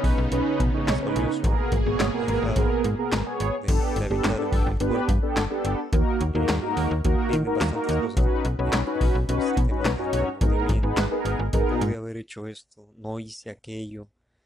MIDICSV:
0, 0, Header, 1, 5, 480
1, 0, Start_track
1, 0, Tempo, 560748
1, 1233, Time_signature, 4, 2, 24, 8
1, 10227, End_track
2, 0, Start_track
2, 0, Title_t, "Analog polysynth"
2, 0, Program_c, 0, 90
2, 0, Note_on_c, 0, 61, 90
2, 0, Note_on_c, 0, 63, 80
2, 0, Note_on_c, 0, 71, 97
2, 164, Note_off_c, 0, 61, 0
2, 164, Note_off_c, 0, 63, 0
2, 164, Note_off_c, 0, 71, 0
2, 273, Note_on_c, 0, 61, 93
2, 274, Note_on_c, 0, 63, 82
2, 274, Note_on_c, 0, 71, 101
2, 524, Note_off_c, 0, 61, 0
2, 525, Note_off_c, 0, 63, 0
2, 525, Note_off_c, 0, 71, 0
2, 633, Note_on_c, 0, 63, 80
2, 634, Note_on_c, 0, 61, 85
2, 634, Note_on_c, 0, 73, 98
2, 801, Note_off_c, 0, 61, 0
2, 801, Note_off_c, 0, 63, 0
2, 801, Note_off_c, 0, 73, 0
2, 872, Note_on_c, 0, 71, 99
2, 873, Note_on_c, 0, 61, 88
2, 873, Note_on_c, 0, 63, 83
2, 1124, Note_off_c, 0, 61, 0
2, 1124, Note_off_c, 0, 63, 0
2, 1124, Note_off_c, 0, 71, 0
2, 1233, Note_on_c, 0, 59, 84
2, 1233, Note_on_c, 0, 68, 79
2, 1233, Note_on_c, 0, 70, 93
2, 1484, Note_off_c, 0, 59, 0
2, 1484, Note_off_c, 0, 68, 0
2, 1484, Note_off_c, 0, 70, 0
2, 1592, Note_on_c, 0, 68, 82
2, 1593, Note_on_c, 0, 73, 97
2, 1594, Note_on_c, 0, 59, 89
2, 1760, Note_off_c, 0, 68, 0
2, 1761, Note_off_c, 0, 59, 0
2, 1761, Note_off_c, 0, 73, 0
2, 1833, Note_on_c, 0, 59, 86
2, 1833, Note_on_c, 0, 68, 77
2, 1833, Note_on_c, 0, 70, 96
2, 2084, Note_off_c, 0, 59, 0
2, 2084, Note_off_c, 0, 68, 0
2, 2084, Note_off_c, 0, 70, 0
2, 2192, Note_on_c, 0, 59, 91
2, 2192, Note_on_c, 0, 68, 82
2, 2192, Note_on_c, 0, 70, 105
2, 2444, Note_off_c, 0, 59, 0
2, 2444, Note_off_c, 0, 68, 0
2, 2444, Note_off_c, 0, 70, 0
2, 2554, Note_on_c, 0, 68, 77
2, 2554, Note_on_c, 0, 70, 97
2, 2555, Note_on_c, 0, 59, 90
2, 2721, Note_off_c, 0, 59, 0
2, 2721, Note_off_c, 0, 68, 0
2, 2721, Note_off_c, 0, 70, 0
2, 2793, Note_on_c, 0, 68, 80
2, 2794, Note_on_c, 0, 59, 85
2, 2794, Note_on_c, 0, 73, 100
2, 3044, Note_off_c, 0, 68, 0
2, 3045, Note_off_c, 0, 59, 0
2, 3045, Note_off_c, 0, 73, 0
2, 3152, Note_on_c, 0, 67, 80
2, 3153, Note_on_c, 0, 59, 86
2, 3153, Note_on_c, 0, 62, 76
2, 3154, Note_on_c, 0, 69, 98
2, 3404, Note_off_c, 0, 59, 0
2, 3404, Note_off_c, 0, 62, 0
2, 3404, Note_off_c, 0, 67, 0
2, 3405, Note_off_c, 0, 69, 0
2, 3514, Note_on_c, 0, 59, 87
2, 3514, Note_on_c, 0, 62, 82
2, 3514, Note_on_c, 0, 67, 83
2, 3514, Note_on_c, 0, 69, 102
2, 3681, Note_off_c, 0, 59, 0
2, 3681, Note_off_c, 0, 62, 0
2, 3681, Note_off_c, 0, 67, 0
2, 3681, Note_off_c, 0, 69, 0
2, 3751, Note_on_c, 0, 59, 88
2, 3751, Note_on_c, 0, 62, 80
2, 3751, Note_on_c, 0, 67, 78
2, 3751, Note_on_c, 0, 69, 99
2, 4003, Note_off_c, 0, 59, 0
2, 4003, Note_off_c, 0, 62, 0
2, 4003, Note_off_c, 0, 67, 0
2, 4003, Note_off_c, 0, 69, 0
2, 4111, Note_on_c, 0, 59, 91
2, 4111, Note_on_c, 0, 67, 87
2, 4112, Note_on_c, 0, 62, 84
2, 4112, Note_on_c, 0, 71, 103
2, 4363, Note_off_c, 0, 59, 0
2, 4363, Note_off_c, 0, 67, 0
2, 4364, Note_off_c, 0, 62, 0
2, 4364, Note_off_c, 0, 71, 0
2, 4471, Note_on_c, 0, 59, 86
2, 4471, Note_on_c, 0, 62, 83
2, 4471, Note_on_c, 0, 67, 82
2, 4471, Note_on_c, 0, 69, 93
2, 4639, Note_off_c, 0, 67, 0
2, 4640, Note_off_c, 0, 59, 0
2, 4640, Note_off_c, 0, 62, 0
2, 4640, Note_off_c, 0, 69, 0
2, 4711, Note_on_c, 0, 62, 83
2, 4711, Note_on_c, 0, 67, 81
2, 4711, Note_on_c, 0, 69, 95
2, 4712, Note_on_c, 0, 59, 89
2, 4963, Note_off_c, 0, 62, 0
2, 4963, Note_off_c, 0, 67, 0
2, 4963, Note_off_c, 0, 69, 0
2, 4964, Note_off_c, 0, 59, 0
2, 5072, Note_on_c, 0, 58, 87
2, 5072, Note_on_c, 0, 66, 76
2, 5072, Note_on_c, 0, 70, 94
2, 5073, Note_on_c, 0, 63, 76
2, 5324, Note_off_c, 0, 58, 0
2, 5324, Note_off_c, 0, 63, 0
2, 5324, Note_off_c, 0, 66, 0
2, 5324, Note_off_c, 0, 70, 0
2, 5430, Note_on_c, 0, 63, 83
2, 5431, Note_on_c, 0, 58, 91
2, 5431, Note_on_c, 0, 66, 82
2, 5431, Note_on_c, 0, 70, 99
2, 5599, Note_off_c, 0, 58, 0
2, 5599, Note_off_c, 0, 63, 0
2, 5599, Note_off_c, 0, 70, 0
2, 5600, Note_off_c, 0, 66, 0
2, 5670, Note_on_c, 0, 70, 101
2, 5671, Note_on_c, 0, 58, 88
2, 5671, Note_on_c, 0, 63, 81
2, 5671, Note_on_c, 0, 66, 81
2, 5923, Note_off_c, 0, 58, 0
2, 5923, Note_off_c, 0, 63, 0
2, 5923, Note_off_c, 0, 66, 0
2, 5923, Note_off_c, 0, 70, 0
2, 6032, Note_on_c, 0, 58, 91
2, 6032, Note_on_c, 0, 66, 85
2, 6033, Note_on_c, 0, 63, 82
2, 6033, Note_on_c, 0, 70, 103
2, 6284, Note_off_c, 0, 58, 0
2, 6284, Note_off_c, 0, 63, 0
2, 6284, Note_off_c, 0, 66, 0
2, 6284, Note_off_c, 0, 70, 0
2, 6391, Note_on_c, 0, 63, 77
2, 6392, Note_on_c, 0, 58, 86
2, 6392, Note_on_c, 0, 66, 79
2, 6392, Note_on_c, 0, 70, 100
2, 6559, Note_off_c, 0, 63, 0
2, 6560, Note_off_c, 0, 58, 0
2, 6560, Note_off_c, 0, 66, 0
2, 6560, Note_off_c, 0, 70, 0
2, 6632, Note_on_c, 0, 58, 88
2, 6632, Note_on_c, 0, 63, 82
2, 6632, Note_on_c, 0, 66, 83
2, 6632, Note_on_c, 0, 70, 97
2, 6884, Note_off_c, 0, 58, 0
2, 6884, Note_off_c, 0, 63, 0
2, 6884, Note_off_c, 0, 66, 0
2, 6884, Note_off_c, 0, 70, 0
2, 6990, Note_on_c, 0, 63, 79
2, 6991, Note_on_c, 0, 61, 88
2, 6991, Note_on_c, 0, 66, 80
2, 6991, Note_on_c, 0, 71, 93
2, 7243, Note_off_c, 0, 61, 0
2, 7243, Note_off_c, 0, 63, 0
2, 7243, Note_off_c, 0, 66, 0
2, 7243, Note_off_c, 0, 71, 0
2, 7351, Note_on_c, 0, 61, 87
2, 7351, Note_on_c, 0, 63, 82
2, 7351, Note_on_c, 0, 66, 83
2, 7351, Note_on_c, 0, 71, 98
2, 7519, Note_off_c, 0, 61, 0
2, 7519, Note_off_c, 0, 63, 0
2, 7519, Note_off_c, 0, 66, 0
2, 7519, Note_off_c, 0, 71, 0
2, 7589, Note_on_c, 0, 61, 87
2, 7590, Note_on_c, 0, 63, 78
2, 7590, Note_on_c, 0, 71, 94
2, 7591, Note_on_c, 0, 66, 81
2, 7842, Note_off_c, 0, 61, 0
2, 7843, Note_off_c, 0, 63, 0
2, 7843, Note_off_c, 0, 66, 0
2, 7843, Note_off_c, 0, 71, 0
2, 7951, Note_on_c, 0, 61, 95
2, 7951, Note_on_c, 0, 66, 83
2, 7951, Note_on_c, 0, 71, 105
2, 7952, Note_on_c, 0, 63, 87
2, 8203, Note_off_c, 0, 61, 0
2, 8203, Note_off_c, 0, 66, 0
2, 8203, Note_off_c, 0, 71, 0
2, 8204, Note_off_c, 0, 63, 0
2, 8312, Note_on_c, 0, 63, 81
2, 8312, Note_on_c, 0, 66, 82
2, 8313, Note_on_c, 0, 61, 89
2, 8313, Note_on_c, 0, 71, 97
2, 8480, Note_off_c, 0, 61, 0
2, 8480, Note_off_c, 0, 63, 0
2, 8480, Note_off_c, 0, 66, 0
2, 8480, Note_off_c, 0, 71, 0
2, 8552, Note_on_c, 0, 63, 84
2, 8553, Note_on_c, 0, 61, 89
2, 8553, Note_on_c, 0, 66, 81
2, 8553, Note_on_c, 0, 73, 95
2, 8803, Note_off_c, 0, 63, 0
2, 8804, Note_off_c, 0, 61, 0
2, 8804, Note_off_c, 0, 66, 0
2, 8804, Note_off_c, 0, 73, 0
2, 8913, Note_on_c, 0, 59, 85
2, 8913, Note_on_c, 0, 68, 77
2, 8913, Note_on_c, 0, 70, 96
2, 8914, Note_on_c, 0, 63, 77
2, 9164, Note_off_c, 0, 59, 0
2, 9164, Note_off_c, 0, 68, 0
2, 9164, Note_off_c, 0, 70, 0
2, 9165, Note_off_c, 0, 63, 0
2, 9273, Note_on_c, 0, 59, 91
2, 9273, Note_on_c, 0, 63, 81
2, 9273, Note_on_c, 0, 68, 80
2, 9273, Note_on_c, 0, 71, 100
2, 9440, Note_off_c, 0, 59, 0
2, 9440, Note_off_c, 0, 63, 0
2, 9440, Note_off_c, 0, 68, 0
2, 9440, Note_off_c, 0, 71, 0
2, 9511, Note_on_c, 0, 63, 81
2, 9511, Note_on_c, 0, 68, 81
2, 9511, Note_on_c, 0, 70, 98
2, 9512, Note_on_c, 0, 59, 88
2, 9763, Note_off_c, 0, 63, 0
2, 9763, Note_off_c, 0, 68, 0
2, 9763, Note_off_c, 0, 70, 0
2, 9764, Note_off_c, 0, 59, 0
2, 9874, Note_on_c, 0, 63, 84
2, 9874, Note_on_c, 0, 70, 102
2, 9875, Note_on_c, 0, 59, 94
2, 9875, Note_on_c, 0, 68, 84
2, 10125, Note_off_c, 0, 59, 0
2, 10125, Note_off_c, 0, 63, 0
2, 10125, Note_off_c, 0, 68, 0
2, 10125, Note_off_c, 0, 70, 0
2, 10227, End_track
3, 0, Start_track
3, 0, Title_t, "String machine"
3, 0, Program_c, 1, 50
3, 0, Note_on_c, 1, 49, 88
3, 0, Note_on_c, 1, 59, 79
3, 0, Note_on_c, 1, 63, 95
3, 1213, Note_off_c, 1, 49, 0
3, 1213, Note_off_c, 1, 59, 0
3, 1213, Note_off_c, 1, 63, 0
3, 1232, Note_on_c, 1, 58, 79
3, 1233, Note_on_c, 1, 68, 99
3, 1234, Note_on_c, 1, 47, 85
3, 3133, Note_off_c, 1, 58, 0
3, 3134, Note_off_c, 1, 47, 0
3, 3134, Note_off_c, 1, 68, 0
3, 10227, End_track
4, 0, Start_track
4, 0, Title_t, "FM bass"
4, 0, Program_c, 2, 39
4, 32, Note_on_c, 2, 35, 89
4, 123, Note_off_c, 2, 35, 0
4, 153, Note_on_c, 2, 35, 103
4, 244, Note_off_c, 2, 35, 0
4, 273, Note_on_c, 2, 35, 98
4, 364, Note_off_c, 2, 35, 0
4, 512, Note_on_c, 2, 47, 97
4, 603, Note_off_c, 2, 47, 0
4, 753, Note_on_c, 2, 35, 102
4, 844, Note_off_c, 2, 35, 0
4, 993, Note_on_c, 2, 35, 101
4, 1084, Note_off_c, 2, 35, 0
4, 1232, Note_on_c, 2, 32, 111
4, 1323, Note_off_c, 2, 32, 0
4, 1473, Note_on_c, 2, 32, 110
4, 1564, Note_off_c, 2, 32, 0
4, 1594, Note_on_c, 2, 32, 98
4, 1684, Note_off_c, 2, 32, 0
4, 1713, Note_on_c, 2, 32, 107
4, 1804, Note_off_c, 2, 32, 0
4, 1952, Note_on_c, 2, 32, 106
4, 2043, Note_off_c, 2, 32, 0
4, 2074, Note_on_c, 2, 32, 102
4, 2164, Note_off_c, 2, 32, 0
4, 2193, Note_on_c, 2, 32, 106
4, 2284, Note_off_c, 2, 32, 0
4, 2434, Note_on_c, 2, 44, 109
4, 2525, Note_off_c, 2, 44, 0
4, 2674, Note_on_c, 2, 32, 107
4, 2765, Note_off_c, 2, 32, 0
4, 2914, Note_on_c, 2, 32, 110
4, 3005, Note_off_c, 2, 32, 0
4, 3152, Note_on_c, 2, 31, 122
4, 3243, Note_off_c, 2, 31, 0
4, 3393, Note_on_c, 2, 31, 102
4, 3484, Note_off_c, 2, 31, 0
4, 3513, Note_on_c, 2, 31, 101
4, 3604, Note_off_c, 2, 31, 0
4, 3632, Note_on_c, 2, 31, 101
4, 3723, Note_off_c, 2, 31, 0
4, 3872, Note_on_c, 2, 31, 94
4, 3963, Note_off_c, 2, 31, 0
4, 3992, Note_on_c, 2, 31, 100
4, 4083, Note_off_c, 2, 31, 0
4, 4113, Note_on_c, 2, 31, 101
4, 4204, Note_off_c, 2, 31, 0
4, 4353, Note_on_c, 2, 43, 103
4, 4444, Note_off_c, 2, 43, 0
4, 4593, Note_on_c, 2, 31, 95
4, 4684, Note_off_c, 2, 31, 0
4, 4834, Note_on_c, 2, 31, 107
4, 4924, Note_off_c, 2, 31, 0
4, 5072, Note_on_c, 2, 39, 119
4, 5163, Note_off_c, 2, 39, 0
4, 5313, Note_on_c, 2, 39, 101
4, 5404, Note_off_c, 2, 39, 0
4, 5435, Note_on_c, 2, 39, 102
4, 5525, Note_off_c, 2, 39, 0
4, 5555, Note_on_c, 2, 39, 97
4, 5645, Note_off_c, 2, 39, 0
4, 5794, Note_on_c, 2, 39, 108
4, 5884, Note_off_c, 2, 39, 0
4, 5914, Note_on_c, 2, 39, 102
4, 6004, Note_off_c, 2, 39, 0
4, 6032, Note_on_c, 2, 39, 107
4, 6123, Note_off_c, 2, 39, 0
4, 6273, Note_on_c, 2, 51, 108
4, 6364, Note_off_c, 2, 51, 0
4, 6513, Note_on_c, 2, 39, 107
4, 6604, Note_off_c, 2, 39, 0
4, 6753, Note_on_c, 2, 39, 113
4, 6844, Note_off_c, 2, 39, 0
4, 6991, Note_on_c, 2, 35, 116
4, 7083, Note_off_c, 2, 35, 0
4, 7233, Note_on_c, 2, 35, 105
4, 7324, Note_off_c, 2, 35, 0
4, 7352, Note_on_c, 2, 35, 98
4, 7443, Note_off_c, 2, 35, 0
4, 7471, Note_on_c, 2, 35, 110
4, 7562, Note_off_c, 2, 35, 0
4, 7712, Note_on_c, 2, 35, 95
4, 7803, Note_off_c, 2, 35, 0
4, 7832, Note_on_c, 2, 35, 100
4, 7923, Note_off_c, 2, 35, 0
4, 7951, Note_on_c, 2, 35, 100
4, 8043, Note_off_c, 2, 35, 0
4, 8191, Note_on_c, 2, 47, 98
4, 8282, Note_off_c, 2, 47, 0
4, 8430, Note_on_c, 2, 35, 105
4, 8522, Note_off_c, 2, 35, 0
4, 8671, Note_on_c, 2, 35, 98
4, 8762, Note_off_c, 2, 35, 0
4, 8912, Note_on_c, 2, 32, 113
4, 9003, Note_off_c, 2, 32, 0
4, 9153, Note_on_c, 2, 32, 110
4, 9244, Note_off_c, 2, 32, 0
4, 9270, Note_on_c, 2, 32, 98
4, 9362, Note_off_c, 2, 32, 0
4, 9390, Note_on_c, 2, 32, 111
4, 9482, Note_off_c, 2, 32, 0
4, 9631, Note_on_c, 2, 32, 104
4, 9722, Note_off_c, 2, 32, 0
4, 9752, Note_on_c, 2, 32, 105
4, 9843, Note_off_c, 2, 32, 0
4, 9872, Note_on_c, 2, 32, 105
4, 9963, Note_off_c, 2, 32, 0
4, 10112, Note_on_c, 2, 44, 107
4, 10203, Note_off_c, 2, 44, 0
4, 10227, End_track
5, 0, Start_track
5, 0, Title_t, "Drums"
5, 32, Note_on_c, 9, 36, 97
5, 35, Note_on_c, 9, 46, 48
5, 118, Note_off_c, 9, 36, 0
5, 121, Note_off_c, 9, 46, 0
5, 272, Note_on_c, 9, 42, 86
5, 357, Note_off_c, 9, 42, 0
5, 513, Note_on_c, 9, 36, 102
5, 515, Note_on_c, 9, 42, 75
5, 598, Note_off_c, 9, 36, 0
5, 601, Note_off_c, 9, 42, 0
5, 754, Note_on_c, 9, 38, 117
5, 754, Note_on_c, 9, 39, 95
5, 755, Note_on_c, 9, 42, 77
5, 840, Note_off_c, 9, 38, 0
5, 840, Note_off_c, 9, 39, 0
5, 841, Note_off_c, 9, 42, 0
5, 993, Note_on_c, 9, 42, 89
5, 1078, Note_off_c, 9, 42, 0
5, 1232, Note_on_c, 9, 36, 116
5, 1233, Note_on_c, 9, 42, 91
5, 1318, Note_off_c, 9, 36, 0
5, 1319, Note_off_c, 9, 42, 0
5, 1471, Note_on_c, 9, 42, 69
5, 1473, Note_on_c, 9, 36, 90
5, 1557, Note_off_c, 9, 42, 0
5, 1559, Note_off_c, 9, 36, 0
5, 1710, Note_on_c, 9, 42, 76
5, 1712, Note_on_c, 9, 38, 123
5, 1712, Note_on_c, 9, 39, 98
5, 1796, Note_off_c, 9, 42, 0
5, 1797, Note_off_c, 9, 38, 0
5, 1797, Note_off_c, 9, 39, 0
5, 1954, Note_on_c, 9, 42, 69
5, 2039, Note_off_c, 9, 42, 0
5, 2191, Note_on_c, 9, 42, 83
5, 2193, Note_on_c, 9, 36, 101
5, 2277, Note_off_c, 9, 42, 0
5, 2279, Note_off_c, 9, 36, 0
5, 2435, Note_on_c, 9, 42, 76
5, 2520, Note_off_c, 9, 42, 0
5, 2674, Note_on_c, 9, 38, 117
5, 2674, Note_on_c, 9, 39, 98
5, 2675, Note_on_c, 9, 42, 76
5, 2759, Note_off_c, 9, 38, 0
5, 2759, Note_off_c, 9, 39, 0
5, 2760, Note_off_c, 9, 42, 0
5, 2911, Note_on_c, 9, 42, 88
5, 2997, Note_off_c, 9, 42, 0
5, 3152, Note_on_c, 9, 36, 112
5, 3152, Note_on_c, 9, 42, 92
5, 3152, Note_on_c, 9, 49, 103
5, 3237, Note_off_c, 9, 36, 0
5, 3238, Note_off_c, 9, 42, 0
5, 3238, Note_off_c, 9, 49, 0
5, 3392, Note_on_c, 9, 42, 70
5, 3477, Note_off_c, 9, 42, 0
5, 3630, Note_on_c, 9, 42, 76
5, 3632, Note_on_c, 9, 38, 125
5, 3632, Note_on_c, 9, 39, 104
5, 3716, Note_off_c, 9, 42, 0
5, 3718, Note_off_c, 9, 38, 0
5, 3718, Note_off_c, 9, 39, 0
5, 3872, Note_on_c, 9, 36, 97
5, 3874, Note_on_c, 9, 46, 50
5, 3957, Note_off_c, 9, 36, 0
5, 3960, Note_off_c, 9, 46, 0
5, 4110, Note_on_c, 9, 42, 86
5, 4196, Note_off_c, 9, 42, 0
5, 4352, Note_on_c, 9, 36, 102
5, 4354, Note_on_c, 9, 42, 77
5, 4438, Note_off_c, 9, 36, 0
5, 4440, Note_off_c, 9, 42, 0
5, 4595, Note_on_c, 9, 38, 120
5, 4595, Note_on_c, 9, 39, 101
5, 4595, Note_on_c, 9, 42, 78
5, 4680, Note_off_c, 9, 38, 0
5, 4680, Note_off_c, 9, 39, 0
5, 4681, Note_off_c, 9, 42, 0
5, 4833, Note_on_c, 9, 42, 90
5, 4919, Note_off_c, 9, 42, 0
5, 5073, Note_on_c, 9, 36, 118
5, 5073, Note_on_c, 9, 42, 91
5, 5158, Note_off_c, 9, 36, 0
5, 5158, Note_off_c, 9, 42, 0
5, 5312, Note_on_c, 9, 42, 67
5, 5398, Note_off_c, 9, 42, 0
5, 5551, Note_on_c, 9, 42, 75
5, 5553, Note_on_c, 9, 38, 125
5, 5553, Note_on_c, 9, 39, 100
5, 5637, Note_off_c, 9, 42, 0
5, 5639, Note_off_c, 9, 38, 0
5, 5639, Note_off_c, 9, 39, 0
5, 5794, Note_on_c, 9, 46, 49
5, 5880, Note_off_c, 9, 46, 0
5, 6031, Note_on_c, 9, 42, 85
5, 6033, Note_on_c, 9, 36, 105
5, 6116, Note_off_c, 9, 42, 0
5, 6118, Note_off_c, 9, 36, 0
5, 6275, Note_on_c, 9, 42, 77
5, 6360, Note_off_c, 9, 42, 0
5, 6514, Note_on_c, 9, 38, 122
5, 6514, Note_on_c, 9, 39, 96
5, 6515, Note_on_c, 9, 42, 75
5, 6599, Note_off_c, 9, 38, 0
5, 6599, Note_off_c, 9, 39, 0
5, 6600, Note_off_c, 9, 42, 0
5, 6752, Note_on_c, 9, 42, 94
5, 6837, Note_off_c, 9, 42, 0
5, 6992, Note_on_c, 9, 36, 118
5, 6992, Note_on_c, 9, 42, 91
5, 7077, Note_off_c, 9, 36, 0
5, 7077, Note_off_c, 9, 42, 0
5, 7231, Note_on_c, 9, 42, 71
5, 7316, Note_off_c, 9, 42, 0
5, 7469, Note_on_c, 9, 42, 76
5, 7471, Note_on_c, 9, 38, 127
5, 7471, Note_on_c, 9, 39, 105
5, 7554, Note_off_c, 9, 42, 0
5, 7556, Note_off_c, 9, 38, 0
5, 7556, Note_off_c, 9, 39, 0
5, 7711, Note_on_c, 9, 36, 98
5, 7713, Note_on_c, 9, 46, 49
5, 7797, Note_off_c, 9, 36, 0
5, 7799, Note_off_c, 9, 46, 0
5, 7951, Note_on_c, 9, 42, 85
5, 8037, Note_off_c, 9, 42, 0
5, 8192, Note_on_c, 9, 36, 102
5, 8194, Note_on_c, 9, 42, 76
5, 8277, Note_off_c, 9, 36, 0
5, 8280, Note_off_c, 9, 42, 0
5, 8434, Note_on_c, 9, 38, 115
5, 8434, Note_on_c, 9, 39, 98
5, 8434, Note_on_c, 9, 42, 77
5, 8519, Note_off_c, 9, 38, 0
5, 8519, Note_off_c, 9, 39, 0
5, 8520, Note_off_c, 9, 42, 0
5, 8672, Note_on_c, 9, 42, 92
5, 8757, Note_off_c, 9, 42, 0
5, 8912, Note_on_c, 9, 36, 118
5, 8912, Note_on_c, 9, 42, 90
5, 8997, Note_off_c, 9, 36, 0
5, 8998, Note_off_c, 9, 42, 0
5, 9151, Note_on_c, 9, 42, 71
5, 9153, Note_on_c, 9, 36, 87
5, 9237, Note_off_c, 9, 42, 0
5, 9238, Note_off_c, 9, 36, 0
5, 9390, Note_on_c, 9, 42, 77
5, 9392, Note_on_c, 9, 38, 122
5, 9392, Note_on_c, 9, 39, 101
5, 9475, Note_off_c, 9, 42, 0
5, 9477, Note_off_c, 9, 38, 0
5, 9477, Note_off_c, 9, 39, 0
5, 9634, Note_on_c, 9, 42, 68
5, 9720, Note_off_c, 9, 42, 0
5, 9870, Note_on_c, 9, 42, 84
5, 9872, Note_on_c, 9, 36, 100
5, 9956, Note_off_c, 9, 42, 0
5, 9958, Note_off_c, 9, 36, 0
5, 10113, Note_on_c, 9, 42, 74
5, 10199, Note_off_c, 9, 42, 0
5, 10227, End_track
0, 0, End_of_file